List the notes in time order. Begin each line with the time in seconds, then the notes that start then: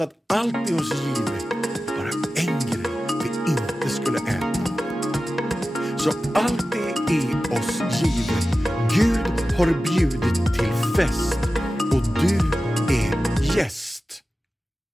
0.30 C#3 G#3 A#3 F4 G#4, kick, shaker
0.43 shaker
0.54 A#3 C#4 F4 G#4 A#4
0.67 shaker
0.78 D#4, kick, shaker
0.91 C#4 F4 G#4 C#5, cross-stick, shaker
1.15 D#4, shaker
1.27 C#4 F4 G#4 A#4, kick, shaker
1.39 shaker
1.51 A#3, cross-stick
1.63 C#4 F4 G#4 A#4, cross-stick, shaker
1.75 G#4, kick, shaker
1.88 C#4 F4 G#4 A#4, shaker
2.12 D#4, shaker
2.24 G#4, kick, shaker
2.36 shaker
2.48 A#3 C#4 F4 G#4 A#4
2.61 shaker
2.72 F4, kick, shaker
2.85 C#4 F4 G#4 C#5, cross-stick, shaker
3.09 D#4, shaker
3.20 A#3 C#4 F4 G#4 A#4, kick, shaker
3.33 shaker
3.45 F4
3.57 C#4 F4 G#4 A#4, cross-stick, shaker
3.69 F4, kick, cross-stick, shaker
3.81 G#3 C#4 F4 G#4 A#4, cross-stick, shaker
4.06 D#4, shaker
4.17 A#3, kick, shaker
4.29 low conga, shaker
4.41 A#3 C#4 F4 G#4 A#4, muted conga
4.54 high conga, shaker
4.66 D#4, kick, high conga, shaker
4.78 C#4 F4 G#4 C#5, cross-stick, shaker
4.90 muted conga
5.03 D#4, shaker
5.14 C#4 F4 G#4 A#4, kick, low conga, shaker
5.27 muted conga, shaker
5.38 A#3, cross-stick
5.51 C#4 F4 G#4 A#4, cross-stick, high conga, shaker
5.62 G#4, kick, muted conga, shaker
5.75 C#4 F4 G#4 A#4, shaker
5.99 D#4, muted conga, shaker
6.11 G#4, kick, shaker
6.24 low conga, shaker
6.35 A#3 C#4 F4 G#4 A#4, muted conga
6.48 high conga, shaker
6.59 F4, kick, high conga, shaker
6.72 C#4 F4 G#4 C#5, cross-stick, shaker
6.84 muted conga
6.96 D#4, shaker
7.07 A#3 C#4 F4 G#4 A#4, kick, low conga, shaker
7.20 muted conga, shaker
7.32 D#4, low conga
7.44 G#3, cross-stick, high conga, shaker
7.55 A#3 C#4 F4 G#4 A#4, cross-stick, muted conga, shaker
7.68 A#3, cross-stick, high conga, shaker
7.80 C#4 F4 G#4 D#5, high tom
7.93 F3, mid tom, muted conga, shaker
8.04 A#1 C#3 F3 G#3 A#3 C#4 F4, kick, crash, shaker
8.17 shaker
8.28 F2 A#3 C#4 F4 G#4 A#4
8.41 shaker
8.53 D#4, kick, shaker
8.65 C#4 F4 G#4 C#5, cross-stick, shaker
8.77 A#2
8.90 D#4, shaker
9.01 A#1 C#4 F4 G#4 A#4, kick, shaker
9.14 A#1, shaker
9.25 A#3, cross-stick
9.38 C#4 F4 G#4 A#4, cross-stick, shaker
9.49 G#4, kick, shaker
9.62 C#4 F4 G#4 A#4, shaker
9.86 D#4, shaker
9.98 A#1 G#4, kick, shaker
10.11 shaker
10.22 F2 A#3 C#4 F4 G#4 A#4
10.35 shaker
10.46 F4, kick, shaker
10.59 C#4 F4 G#4 C#5, cross-stick, shaker
10.70 A#2
10.83 D#4, shaker
10.95 A#1 A#3 C#4 F4 G#4 A#4, kick, shaker
11.07 A#1, shaker
11.19 F4
11.31 C#4 F4 G#4 A#4, cross-stick, shaker
11.43 F4, kick, cross-stick, shaker
11.55 G#3 C#4 F4 G#4 A#4, cross-stick, shaker
11.80 D#4, shaker
11.91 A#1 A#3 D#4, kick, shaker
12.04 shaker
12.15 F2 A#3 C#4 F4 G#4 A#4
12.28 shaker
12.40 D#4, kick, shaker
12.52 C#4 F4 G#4 C#5, cross-stick, shaker
12.64 A#2
12.77 D#4, shaker
12.88 A#1 C#4 F4 G#4 A#4, kick, shaker
13.01 A#1, shaker
13.12 A#3, cross-stick
13.25 C#4 F4 G#4 A#4, cross-stick, shaker
13.37 G#4, kick, shaker
13.49 C#4 F4 G#4 A#4, shaker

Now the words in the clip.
att allt är oss givet. Det är bara en grej vi inte skulle äta av. Så allt det är oss givet. Gud har bjudit till fest och du är gäst.